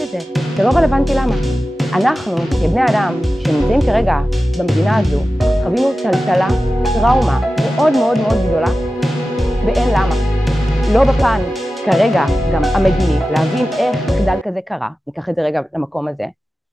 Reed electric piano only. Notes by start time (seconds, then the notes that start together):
Already playing: C#4 F#4 B4
0.70 C#4 F#4 B4
2.51 C#4 F#4 B4
3.59 C#4 F#4 B4
5.40 B3 F#4 A#4
6.49 B3 F#4 A#4
8.30 B3 F#4 B4
9.38 B3 F#4 A#4
11.19 C#4 F#4 B4
12.27 C#4 F#4 B4
14.08 C#4 F#4 B4